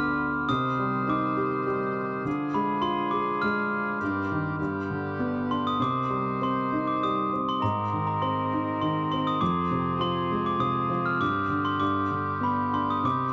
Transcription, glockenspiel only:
0.00 0.50 F6 medium
0.49 1.10 D#6 medium
1.10 1.93 D6 medium
2.54 2.82 B5 medium
2.82 3.13 C6 medium
3.11 3.39 D6 medium
3.42 5.14 F6 medium
5.51 5.66 C6 medium
5.67 5.73 D#6 medium
5.82 6.44 D6 medium
6.43 6.89 C6 medium
6.88 7.01 D6 medium
7.03 7.45 D#6 medium
7.49 7.62 C6 medium
7.62 8.06 A#5 medium
8.07 8.23 A#5 medium
8.22 8.80 C6 medium
8.82 8.95 C6 medium
9.12 9.26 C6 medium
9.27 9.41 D#6 medium
9.41 10.03 D6 medium
10.01 10.48 C6 medium
10.46 10.62 D6 medium
10.60 11.07 D#6 medium
11.06 11.21 F6 medium
11.21 11.63 D6 medium
11.65 11.80 C6 medium
11.80 12.44 D6 medium
12.43 12.57 B5 medium
12.74 12.90 C6 medium
12.90 12.97 D#6 medium
13.05 13.33 D6 medium

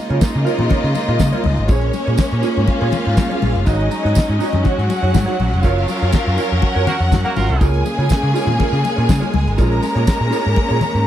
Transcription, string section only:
0.00 1.69 C#3 medium
0.00 5.62 G#3 medium
0.00 1.69 A#3 medium
0.00 1.69 F4 medium
1.70 3.65 A#3 medium
1.70 3.65 C#4 loud
3.68 7.58 F#3 medium
3.68 5.63 C#4 medium
5.65 7.60 C#4 medium
5.65 7.60 A#4 loud
7.62 9.57 C#3 medium
7.62 11.06 G#3 medium
7.62 9.57 A#3 medium
9.58 11.06 A#3 medium
9.58 11.06 C#4 loud

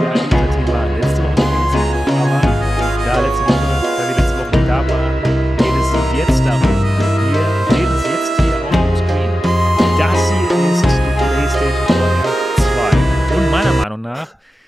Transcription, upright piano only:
0.00 0.23 G4 medium
0.00 0.23 G#4 medium
0.00 0.24 C5 medium
0.00 0.23 D#5 medium
0.31 0.58 F4 medium
0.31 0.59 G#4 medium
0.31 0.59 B4 medium
0.31 0.59 D#5 medium
0.67 0.94 F4 medium
0.67 0.94 G#4 medium
0.67 0.94 B4 medium
0.67 0.94 D#5 medium
1.00 1.28 F4 medium
1.00 1.28 G#4 medium
1.00 1.28 B4 medium
1.00 1.29 D#5 medium
1.37 1.64 F4 medium
1.37 1.64 G#4 soft
1.37 1.64 B4 soft
1.37 1.65 D#5 medium
1.73 1.99 F4 medium
1.73 2.00 G#4 soft
1.73 2.00 B4 soft
1.73 2.00 D#5 medium
2.07 2.34 F4 medium
2.07 2.34 G#4 soft
2.07 2.34 B4 soft
2.07 2.34 D#5 medium
2.42 2.69 F4 medium
2.42 2.69 G#4 soft
2.42 2.70 B4 medium
2.42 2.70 D#5 medium
2.77 3.04 F4 medium
2.77 3.04 G#4 soft
2.77 3.04 B4 soft
2.77 3.05 D#5 medium
3.12 3.39 F4 medium
3.12 3.39 G#4 medium
3.12 3.39 B4 medium
3.12 3.40 C#5 medium
3.48 3.74 F4 medium
3.48 3.75 G#4 medium
3.48 3.75 B4 medium
3.48 3.75 D#5 medium
3.82 4.09 F4 medium
3.82 4.10 G#4 medium
3.82 4.09 B4 medium
3.82 4.10 D#5 medium
4.17 4.44 F4 medium
4.17 4.44 G#4 soft
4.17 4.44 B4 soft
4.17 4.44 D#5 medium
4.52 4.79 E4 medium
4.52 4.79 G4 medium
4.52 4.79 A#4 medium
4.52 4.80 D#5 medium
4.88 5.14 E4 medium
4.88 5.14 G4 medium
4.88 5.15 A#4 medium
4.88 5.15 D#5 medium
5.22 5.49 E4 medium
5.22 5.49 G4 medium
5.22 5.50 A#4 medium
5.22 5.50 D#5 medium
5.57 5.84 E4 medium
5.57 5.84 G4 medium
5.57 5.84 A#4 medium
5.57 5.84 D#5 medium
5.93 6.20 E4 medium
5.93 6.19 G4 medium
5.93 6.20 A#4 soft
5.93 6.20 D#5 medium
6.27 6.54 E4 medium
6.27 6.54 G4 soft
6.27 6.54 A#4 medium
6.27 6.55 D#5 medium
6.62 6.89 E4 medium
6.62 6.90 G4 medium
6.62 6.90 A#4 medium
6.62 6.90 E5 medium
6.98 7.25 E4 medium
6.98 7.25 G4 medium
6.98 7.25 A#4 soft
6.98 7.25 D#5 medium
7.33 7.59 E4 medium
7.33 7.60 G4 medium
7.33 7.60 A#4 medium
7.33 7.60 D#5 medium
7.69 7.95 E4 medium
7.69 7.95 G4 medium
7.69 7.95 A#4 medium
7.69 7.96 D#5 medium
8.03 8.30 E4 medium
8.03 8.30 G4 medium
8.03 8.30 A#4 medium
8.03 8.30 D#5 medium
8.37 8.64 E4 medium
8.37 8.64 G4 soft
8.37 8.64 A#4 soft
8.37 8.65 D#5 medium
8.73 9.00 G4 medium
8.73 9.00 G#4 medium
8.73 9.00 C5 medium
8.73 9.00 D#5 medium
9.08 9.34 G4 medium
9.08 9.35 G#4 medium
9.08 9.35 C5 medium
9.08 9.35 F5 medium
9.43 9.69 G4 medium
9.43 9.69 G#4 medium
9.43 9.69 C5 medium
9.43 9.70 D#5 medium
9.78 10.04 G4 medium
9.78 10.04 G#4 medium
9.78 10.05 C5 medium
9.78 10.04 D#5 medium
10.12 10.39 G4 medium
10.12 10.39 G#4 medium
10.12 10.39 C5 medium
10.12 10.40 D#5 medium
10.50 10.75 G4 soft
10.50 10.75 G#4 soft
10.50 10.76 C5 soft
10.50 10.76 D#5 medium
10.82 11.09 G4 medium
10.82 11.10 G#4 soft
10.82 11.10 C5 medium
10.82 11.10 D#5 medium
11.19 11.45 G4 medium
11.19 11.45 G#4 medium
11.19 11.45 C5 soft
11.19 11.45 F5 medium
11.53 11.79 G4 medium
11.53 11.80 G#4 medium
11.53 11.80 C5 medium
11.53 11.80 D#5 medium
11.88 12.15 G4 medium
11.88 12.15 G#4 medium
11.88 12.15 C5 medium
11.88 12.15 D#5 medium
12.23 12.50 G4 medium
12.23 12.50 G#4 medium
12.23 12.50 C5 medium
12.23 12.50 D#5 medium
12.59 12.85 G4 medium
12.59 12.85 G#4 soft
12.59 12.85 C5 medium
12.59 12.85 F5 medium
12.94 13.20 E4 medium
12.94 13.20 G4 medium
12.94 13.20 A#4 medium
12.94 13.20 D#5 medium
13.29 13.55 E4 medium
13.29 13.55 G4 medium
13.29 13.55 A#4 medium
13.29 13.56 D#5 medium
13.63 13.84 E4 medium
13.63 13.84 G4 medium
13.63 13.84 A#4 soft
13.63 13.84 C5 medium

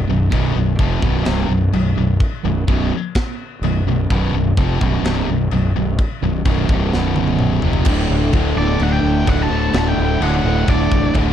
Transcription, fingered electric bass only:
0.09 0.31 B0 medium
0.32 0.55 B0 medium
0.56 0.78 B0 medium
0.79 1.01 F1 medium
1.03 1.25 B0 medium
1.26 1.48 C1 medium
1.49 1.72 B0 medium
1.73 1.96 B0 medium
1.97 2.20 B0 medium
2.45 2.67 B0 medium
2.68 2.90 B0 medium
3.62 3.84 B0 medium
3.87 4.09 B0 medium
4.11 4.32 B0 loud
4.33 4.56 B0 medium
4.57 4.79 F1 loud
4.81 5.03 B0 loud
5.03 5.26 C1 medium
5.28 5.50 B0 medium
5.53 5.74 B0 medium
5.76 5.97 B0 medium
6.23 6.45 B0 medium
6.45 6.68 B0 medium
6.68 6.91 C1 medium
6.94 7.60 B0 medium
7.63 7.85 F1 medium
7.86 8.08 D1 medium
8.10 8.32 D1 medium
8.33 8.56 D1 medium
8.57 8.79 D1 medium
8.80 9.03 D1 loud
9.03 9.26 D1 medium
9.27 9.49 D1 loud
9.50 9.73 D1 medium
9.74 9.96 D1 loud
9.97 10.20 D1 loud
10.21 10.43 D1 medium
10.44 10.67 D1 loud
10.68 10.90 D1 loud
10.91 11.14 C1 medium
11.14 11.32 D1 medium

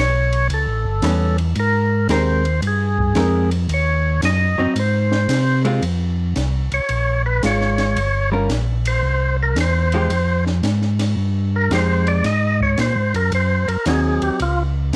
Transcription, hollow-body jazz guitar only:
1.03 1.36 G3 medium
1.03 1.36 B3 medium
1.03 1.36 C#4 medium
2.10 2.42 G#3 medium
2.10 2.42 C4 medium
2.10 2.42 G4 medium
2.10 2.43 A#4 medium
3.16 3.48 G#3 medium
3.16 3.49 C4 medium
3.16 3.49 G4 medium
3.16 3.49 A#4 medium
4.58 4.74 F#3 medium
4.58 4.74 C4 medium
4.58 4.75 D#4 medium
5.65 5.81 G#3 medium
5.65 5.81 C4 medium
5.65 5.81 F4 medium
7.44 7.97 G#3 medium
7.44 7.97 F4 medium
8.32 8.48 G3 medium
8.32 8.48 C#4 medium
8.32 8.49 F4 medium
8.32 8.49 A#4 medium
9.94 10.09 F3 medium
9.94 10.09 G#3 medium
9.94 10.10 D#4 medium
9.94 10.10 G4 medium
11.71 12.25 F3 medium
11.71 12.25 G#3 medium
11.71 12.25 D#4 medium
11.71 12.26 G4 medium
13.86 14.40 F#3 medium
13.86 14.40 C4 medium
13.86 14.41 D#4 medium

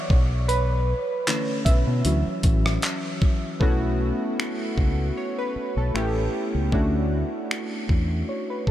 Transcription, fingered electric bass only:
0.10 0.93 B1 loud
1.66 1.84 B1 medium
1.87 2.02 B2 loud
2.05 2.22 D2 loud
2.44 2.76 A1 medium
3.61 4.11 B1 loud
4.78 5.10 C#2 medium
5.56 muted fingered electric bass stroke soft
5.77 5.92 B1 medium
5.95 6.27 A1 medium
6.55 6.70 C#2 medium
6.72 7.22 D2 loud
7.89 8.22 E2 medium

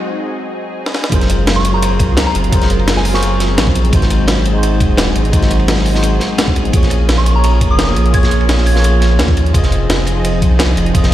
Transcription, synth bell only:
1.56 1.72 C#6 medium
1.74 1.79 A#5 medium
1.82 1.88 A#5 medium
2.27 2.48 A#5 medium
2.97 3.13 G#5 loud
3.15 3.40 C#6 medium
7.18 7.34 C#6 loud
7.36 7.41 A#5 medium
7.44 7.50 A#5 medium
7.71 7.92 D#6 medium
8.14 8.35 G#6 medium
8.67 9.16 G#6 medium

